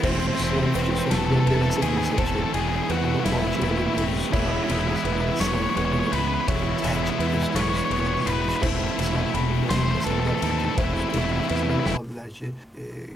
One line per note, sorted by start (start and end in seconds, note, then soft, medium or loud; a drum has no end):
0.00 0.28 E1 loud
0.00 0.74 E3 loud
0.00 0.42 A3 loud
0.00 4.29 A3 medium
0.00 0.11 C4 medium
0.00 0.75 C5 medium
0.00 4.29 E5 medium
0.00 8.59 E6 medium
0.00 kick loud
0.00 crash loud
0.04 0.40 C4 loud
0.04 0.38 E4 loud
0.12 0.19 C4 medium
0.19 0.27 C4 medium
0.27 0.34 C4 medium
0.35 0.43 C4 medium
0.35 0.77 E4 medium
0.39 0.64 E1 medium
0.39 0.75 A3 medium
0.39 0.76 C4 medium
0.39 ride medium
0.44 0.50 C4 medium
0.50 0.58 C4 loud
0.59 0.66 C4 medium
0.66 0.74 C4 medium
0.74 1.00 E1 loud
0.74 1.45 E3 medium
0.74 1.11 A3 medium
0.74 0.82 C4 medium
0.74 1.10 C4 medium
0.74 1.09 E4 medium
0.74 1.44 B4 medium
0.74 ride medium
0.83 0.91 C4 medium
0.91 0.98 C4 medium
0.99 1.05 C4 medium
1.06 1.14 C4 medium
1.06 1.48 E4 medium
1.10 1.36 E1 medium
1.10 1.45 E3 medium
1.10 1.46 A3 medium
1.10 1.47 C4 medium
1.10 1.18 A4 loud
1.10 snare loud
1.10 ride loud
1.18 1.25 A4 medium
1.26 1.32 A4 loud
1.32 1.40 A4 medium
1.40 1.47 A4 loud
1.46 1.71 E1 medium
1.46 2.17 E3 medium
1.46 1.84 A3 medium
1.46 1.83 C4 medium
1.46 1.82 E4 medium
1.46 1.55 A4 medium
1.46 2.18 B4 medium
1.46 ride medium
1.55 1.62 A4 loud
1.62 1.69 A4 medium
1.70 1.76 A4 loud
1.77 1.82 A4 medium
1.82 2.07 D#2 medium
1.82 2.18 A3 medium
1.82 2.19 C4 medium
1.82 2.20 E4 medium
1.82 1.89 G#4 medium
1.82 ride medium
1.89 1.96 G#4 medium
1.98 2.05 G#4 medium
2.05 2.12 G#4 medium
2.12 2.19 G#4 medium
2.17 2.43 E1 loud
2.17 2.89 E3 loud
2.17 2.55 A3 loud
2.17 2.54 C4 loud
2.17 2.53 E4 loud
2.17 2.27 A4 loud
2.17 2.90 C5 medium
2.17 kick loud
2.17 ride loud
2.27 2.35 A4 medium
2.36 2.43 A4 loud
2.43 2.51 A4 medium
2.53 2.79 E1 medium
2.53 2.89 A3 medium
2.53 2.90 C4 medium
2.53 2.92 E4 medium
2.53 2.60 G#4 medium
2.53 ride medium
2.61 2.68 G#4 medium
2.69 2.76 G#4 medium
2.76 2.83 G#4 medium
2.83 2.91 G#4 medium
2.89 3.14 E2 medium
2.89 3.61 E3 medium
2.89 3.26 A3 medium
2.89 3.25 C4 medium
2.89 3.23 E4 medium
2.89 2.97 F#4 medium
2.89 3.61 B4 medium
2.89 ride medium
2.97 3.05 F#4 medium
3.05 3.12 F#4 medium
3.12 3.19 F#4 medium
3.20 3.63 E4 medium
3.20 3.24 F#4 medium
3.25 3.50 E1 medium
3.25 3.60 E3 medium
3.25 3.61 A3 medium
3.25 3.62 C4 medium
3.25 3.32 E4 loud
3.25 snare loud
3.25 ride loud
3.32 3.38 E4 medium
3.38 3.46 E4 loud
3.48 3.55 E4 medium
3.55 3.63 E4 loud
3.61 3.86 E1 medium
3.61 4.31 E3 medium
3.61 3.99 A3 medium
3.61 3.97 C4 medium
3.61 3.71 E4 medium
3.61 3.96 E4 medium
3.61 4.33 B4 medium
3.61 ride medium
3.71 3.78 E4 loud
3.78 3.86 E4 medium
3.86 3.94 E4 loud
3.94 4.22 E1 medium
3.94 4.31 C4 medium
3.94 4.02 E4 medium
3.94 4.35 E4 medium
3.94 ride medium
4.00 4.32 A3 medium
4.32 4.58 E1 loud
4.32 5.03 E3 medium
4.32 4.71 G#3 loud
4.32 4.69 B3 loud
4.32 4.40 E4 loud
4.32 4.68 E4 loud
4.32 8.58 G#4 medium
4.32 5.05 C#5 medium
4.32 11.98 E5 medium
4.32 6.45 B5 medium
4.32 kick loud
4.32 crash loud
4.40 4.48 E4 medium
4.49 4.56 E4 medium
4.57 4.63 E4 medium
4.64 4.71 E4 loud
4.68 4.94 E1 medium
4.68 5.04 G#3 medium
4.68 5.04 B3 medium
4.68 5.05 E4 medium
4.68 4.79 E4 medium
4.68 ride medium
4.80 4.87 E4 loud
4.88 4.96 E4 medium
4.96 5.04 E4 medium
5.03 5.29 E1 medium
5.03 5.74 E3 medium
5.03 5.42 G#3 medium
5.03 5.40 B3 medium
5.03 5.13 E4 medium
5.03 5.39 E4 medium
5.03 5.75 B4 medium
5.03 ride medium
5.13 5.21 E4 medium
5.21 5.29 E4 medium
5.30 5.38 E4 medium
5.39 5.65 E1 medium
5.39 5.75 E3 medium
5.39 5.75 G#3 medium
5.39 5.76 B3 medium
5.39 5.77 E4 medium
5.39 5.47 C#5 loud
5.39 snare loud
5.39 ride loud
5.48 5.54 C#5 loud
5.55 5.62 C#5 loud
5.62 5.70 C#5 loud
5.70 5.76 C#5 loud
5.75 6.01 E1 loud
5.75 6.46 E3 medium
5.75 6.12 G#3 medium
5.75 6.11 B3 loud
5.75 6.09 E4 loud
5.75 6.48 B4 medium
5.75 5.84 C#5 loud
5.75 ride medium
5.85 5.92 C#5 loud
5.93 5.99 C#5 medium
6.00 6.06 C#5 loud
6.07 6.50 E4 medium
6.07 6.14 C#5 medium
6.12 6.37 C#2 loud
6.12 6.47 G#3 medium
6.12 6.48 B3 medium
6.12 6.19 B4 loud
6.12 ride medium
6.19 6.26 B4 medium
6.28 6.34 B4 medium
6.34 6.40 B4 medium
6.41 6.48 B4 medium
6.47 6.73 E1 loud
6.47 7.18 E3 loud
6.47 6.85 G#3 loud
6.47 6.83 B3 loud
6.47 6.55 E4 loud
6.47 6.83 E4 loud
6.47 7.19 C#5 medium
6.47 8.61 C#6 medium
6.47 kick loud
6.47 ride loud
6.56 6.63 E4 medium
6.63 6.71 E4 medium
6.72 6.78 E4 medium
6.79 6.87 E4 medium
6.83 7.08 E1 medium
6.83 7.19 G#3 medium
6.83 7.19 B3 medium
6.83 7.21 E4 medium
6.83 ride medium
6.87 6.95 E4 medium
6.96 7.03 E4 loud
7.03 7.10 E4 medium
7.10 7.18 E4 loud
7.18 7.44 E2 medium
7.18 7.90 E3 medium
7.18 7.56 G#3 medium
7.18 7.54 B3 medium
7.18 7.27 E4 medium
7.18 7.53 E4 medium
7.18 7.90 B4 medium
7.18 ride medium
7.27 7.34 E4 loud
7.34 7.42 E4 medium
7.43 7.51 E4 medium
7.51 7.79 E1 loud
7.51 7.59 E4 medium
7.51 7.93 E4 medium
7.55 7.90 E3 medium
7.55 7.91 G#3 medium
7.55 7.91 B3 medium
7.55 7.62 C#5 loud
7.55 snare loud
7.55 ride loud
7.62 7.69 C#5 medium
7.69 7.77 C#5 loud
7.77 7.84 C#5 medium
7.85 7.92 C#5 loud
7.90 8.15 E1 loud
7.90 8.62 E3 medium
7.90 8.29 G#3 medium
7.90 8.27 B3 medium
7.90 8.26 E4 medium
7.90 8.63 B4 medium
7.90 8.00 C#5 loud
7.90 ride medium
8.00 8.07 C#5 loud
8.07 8.14 C#5 medium
8.14 8.21 C#5 loud
8.21 8.29 C#5 medium
8.26 8.51 E1 medium
8.26 8.62 G#3 medium
8.26 8.61 B3 medium
8.26 8.65 E4 medium
8.26 8.32 B4 loud
8.26 ride medium
8.33 8.40 B4 medium
8.42 8.48 B4 medium
8.49 8.56 B4 medium
8.56 8.64 B4 medium
8.62 8.88 E1 loud
8.62 9.33 E3 loud
8.62 9.01 A3 loud
8.62 9.00 C4 loud
8.62 8.68 E4 loud
8.62 8.98 E4 loud
8.62 11.98 A4 medium
8.62 9.34 C5 medium
8.62 11.98 A5 medium
8.62 11.98 E6 medium
8.62 kick loud
8.62 crash loud
8.69 8.76 E4 medium
8.77 8.84 E4 medium
8.84 8.92 E4 medium
8.92 9.00 E4 loud
8.98 9.23 E1 medium
8.98 9.34 A3 medium
8.98 9.35 C4 medium
8.98 9.36 E4 medium
8.98 9.08 E4 medium
8.98 ride medium
9.08 9.15 E4 loud
9.16 9.22 E4 medium
9.22 9.30 E4 medium
9.34 9.59 E1 medium
9.34 10.05 E3 medium
9.34 9.72 A3 medium
9.34 9.70 C4 medium
9.34 9.69 E4 medium
9.34 10.06 B5 medium
9.34 ride medium
9.69 9.95 E1 loud
9.69 10.04 E3 medium
9.69 10.06 A3 medium
9.69 10.07 C4 medium
9.69 10.09 E4 medium
9.69 9.77 C5 loud
9.69 snare loud
9.69 ride loud
9.77 9.83 C5 loud
9.84 9.91 C5 loud
9.91 9.99 C5 loud
10.01 10.11 A4 loud
10.01 10.04 C5 loud
10.06 10.31 E1 medium
10.06 10.77 E3 medium
10.06 10.44 A3 medium
10.06 10.42 C4 medium
10.06 10.42 E4 loud
10.06 10.78 B4 medium
10.06 ride medium
10.11 10.19 A4 medium
10.20 10.27 A4 loud
10.28 10.34 A4 loud
10.35 10.42 A4 loud
10.42 10.67 D#2 medium
10.42 10.78 A3 medium
10.42 10.78 C4 medium
10.42 10.80 E4 medium
10.42 10.50 A4 medium
10.42 ride medium
10.51 10.58 A4 loud
10.59 10.65 A4 medium
10.65 10.73 A4 loud
10.77 11.03 E1 loud
10.77 11.47 E3 loud
10.77 11.15 A3 loud
10.77 11.13 C4 loud
10.77 10.84 E4 medium
10.77 11.12 E4 loud
10.77 11.50 C5 medium
10.77 kick loud
10.77 ride loud
10.85 10.93 E4 medium
10.93 11.00 E4 medium
11.00 11.08 E4 medium
11.10 11.17 E4 medium
11.10 11.50 E4 medium
11.14 11.39 E1 medium
11.14 11.49 A3 medium
11.14 11.50 C4 medium
11.14 ride medium
11.18 11.25 E4 medium
11.25 11.32 E4 medium
11.32 11.40 E4 medium
11.40 11.48 E4 medium
11.48 11.75 E2 medium
11.48 11.98 E3 medium
11.48 11.87 A3 medium
11.48 11.85 C4 medium
11.48 11.56 E4 medium
11.48 11.84 E4 medium
11.48 11.98 B4 medium
11.48 ride medium
11.56 11.63 E4 medium
11.63 11.70 E4 medium
11.70 11.78 E4 medium
11.80 11.86 E4 medium
11.85 11.98 E1 medium
11.85 11.98 E3 medium
11.85 11.98 A3 medium
11.85 11.98 C4 medium
11.85 11.98 E4 medium
11.85 11.94 E4 medium
11.85 snare medium
11.95 11.98 E4 medium